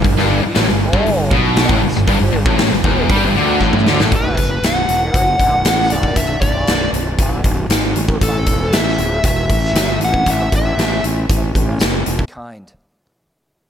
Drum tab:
HH |o---o---o---o---|o---o---o-------|x-x-x-x-x-x-x-x-|x-x-x-x-x-x-x-x-|
SD |-o--oo------o---|----oo--------oo|----o-------o---|----o-------o---|
T2 |----------------|-------------o--|----------------|----------------|
BD |o------o--o--o--|o--o--o-o---o---|o-o-----o-o----o|o-o-----o-o----o|

HH |x-x-x-x-x-x-x-x-|x-x-x-x-x-x-x-x-|
SD |----o-------o---|----o-------o---|
T2 |----------------|----------------|
BD |o-o-----o-o----o|o-o-----o-o----o|